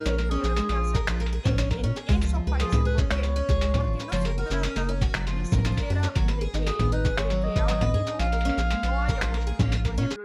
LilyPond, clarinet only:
\new Staff \with { instrumentName = "Clarinet" } { \time 4/4 \key ais \phrygian \tempo 4 = 118 ais'8 gis'2 r4. | r4 gis'8 b'8 cis''2 | cis''8 ais'4 r2 r8 | r4 gis'8 b'8 cis''8 dis''4. |
eis''2.~ eis''8 r8 | }